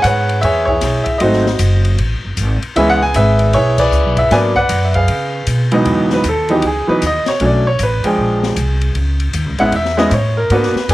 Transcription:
Already playing: G#4
0.02 G#2 B4 C#5 F#5, kick, hi-hat pedal, ride
0.29 ride
0.41 E2 G#4 C#5 E5, kick, ride
0.65 E4 G#4 C#5, kick
0.81 B1, snare, hi-hat pedal, ride
1.04 E5, muted upright bass stroke, kick, ride
1.18 G#1 F#3 A3 C4 D#4 F#4 C5 D#5, kick, ride
1.33 snare
1.46 snare
1.59 F#1, kick, hi-hat pedal, ride
1.85 ride
1.98 A1, kick, ride
2.12 G#1
2.24 F#1
2.37 G#1, kick, hi-hat pedal, ride
2.62 ride
2.76 C#2 E3 G#3 B3 C#4 G#4 B4 E5, kick, ride
2.90 F#5
3.02 G#5
3.14 G#1 G#4 B4 E5, kick, hi-hat pedal, ride
3.39 ride
3.53 B1 E4 G#4 C#5, kick, ride
3.78 G#4 B4 D5, kick, crash
3.91 C#2, hi-hat pedal
4.05 B1
4.17 G#1 E5, kick, ride
4.31 G#2 F#3 A#3 B3 D4 B4 D5 G#5, snare, ride
4.56 B4 D5 F#5, kick
4.69 F#2, hi-hat pedal, ride
4.85 E5
4.94 G#4 B4 F5, kick, ride
5.08 C#3, kick, ride
5.47 B2, kick, hi-hat pedal, ride
5.71 C#2 E3 F#3 B3 D#4, ride
5.85 E2, kick, ride
6.10 B4, snare
6.24 D#2, kick, hi-hat pedal, ride
6.29 A4
6.49 E3 F#3 B3 D#4 G4, ride
6.62 C#2, kick, ride
6.67 G#4
6.87 E3 F#3 B3 D#4 B4, muted upright bass stroke
7.02 D#2, kick, hi-hat pedal, ride
7.07 D#5
7.26 C#5, muted upright bass stroke, snare, ride
7.40 B1 F#3 A3 C#4 D4, kick, ride
7.45 D5
7.67 C#5
7.79 A1, kick, hi-hat pedal, ride
7.83 B4
8.04 F3 G#3 D4 G#4 G5, muted upright bass stroke, ride
8.18 A#1, kick
8.43 snare
8.56 C2, kick, hi-hat pedal, ride
8.81 ride
8.95 C#2, kick, ride
9.20 ride
9.33 D#2, kick, hi-hat pedal, ride
9.46 C#2
9.58 A1 G#3 B3 C#4 E4 F#5, ride
9.72 E2 E5, kick, ride
9.85 snare
9.97 G#3 B3 C#4 E4 D#5, snare
10.09 A2 C5, kick, hi-hat pedal, ride
10.14 C#5
10.37 A#4
10.50 G#2 A#3 B3 D4 F#4 B4, kick, ride
10.63 snare
10.74 muted upright bass stroke, snare
10.88 F#2 A#3 B3 D4 G#4, kick, hi-hat pedal, ride

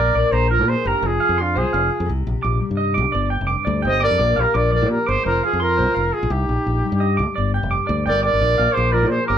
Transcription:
Already playing: A#1 A#2 D4 A#4 D5
0.14 A#1 A#4 D5
0.32 A#1 D4 G#4 C5 A#5
0.49 F3 F4 A#4
0.59 A#2
0.68 F4 G#4 C5
0.85 F#1 D4 G4 A#4 A#5
1.01 F1 F3, muted clean electric guitar stroke
1.05 F4 G#4
1.20 F4 F5
1.29 F2
1.38 C4 D4 F4 C6
1.55 C2 C4 F4 G#4 C5
1.73 F1 F4 F5
1.90 F4
2.00 F2
2.06 C2 C3
2.27 A#1 G4
2.43 A#1 D4 D6
2.60 G3
2.71 G2
2.77 D#4 D#5
2.94 C2 D4 D6
3.12 G1 G2 D5
3.30 G5
3.41 F1
3.47 C4 D6
3.65 D2 G3 D5
3.82 G1 D4 C5 G5
3.87 D#5
4.00 A#3 D5 D6
4.04 A#4
4.11 F2 C4
4.18 A#1 A#2 D5
4.36 A#1 F4 G4 F5
4.41 A#4
4.54 A#1 D4 A#4 D5 D6
4.71 F3 D5
4.76 A#4
4.82 A#2
4.91 F4 G4 A#4
5.06 G1 D4 G#4 C5 D6
5.24 F1 F3 F4 A#4 C5
5.43 F4 G#4 F5
5.53 F2
5.60 F4 A#4 C6
5.77 C2 C4 C5
5.94 F1 G#4 F5
6.13 F4 G#4
6.23 A#1
6.30 C2 D#4 G4, muted nylon-string guitar stroke
6.49 A#1 D#4
6.66 A#1
6.84 G3
6.92 G2
7.00 D#5, muted nylon-string guitar stroke
7.17 D2 D4 D6
7.36 G1 G2 D5
7.54 G4 G5
7.63 F1
7.71 C4 D6
7.87 D2 G3 D5
8.06 G1 A#4 D5 G5
8.23 A#4 D5 D6, muted nylon-string guitar stroke
8.33 G#1
8.41 A#1 A#2 D5
8.58 A#1 A#4 F5
8.74 A#1 D4 G#4 C5 D6
8.92 F3 F4 A#4 D5
9.03 A#2
9.09 F4 G#4 C5
9.26 G1 D4 G4 A#4 D6

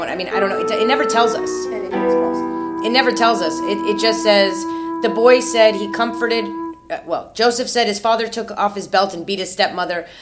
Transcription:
Already playing: A2 E4
0.07 C4
0.31 B2 A4
0.42 G4
0.51 A4
0.58 D#4
0.82 C4
1.11 D#3
1.36 D#4 F#4
1.65 C4
1.91 E2 B2 G3 B3 E4 F#4 G4

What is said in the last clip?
one. I mean, I don't know. It, it never tells us. Anything is possible. It never tells us. It, it just says the boy said he comforted. Uh, well, Joseph said his father took off his belt and beat his stepmother.